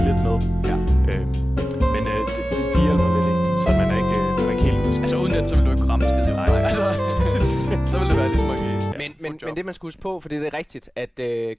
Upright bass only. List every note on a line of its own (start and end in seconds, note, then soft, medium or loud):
0.00 0.83 F1 medium
0.87 1.09 C2 medium
1.11 1.55 C2 medium
1.58 1.79 F2 medium
1.81 2.70 A#1 medium
2.74 2.96 F2 loud
2.97 3.41 F2 medium
3.44 3.66 G1 medium
3.67 4.57 F#1 medium
4.60 4.83 G1 medium
4.84 5.28 D2 medium
5.30 5.52 G1 medium
5.54 6.20 C2 medium
6.24 6.46 G2 medium
6.47 6.69 G2 medium
6.70 7.37 G2 medium
7.41 8.07 C2 medium
8.11 8.33 G2 medium
8.33 8.56 G2 medium
8.58 8.92 G2 medium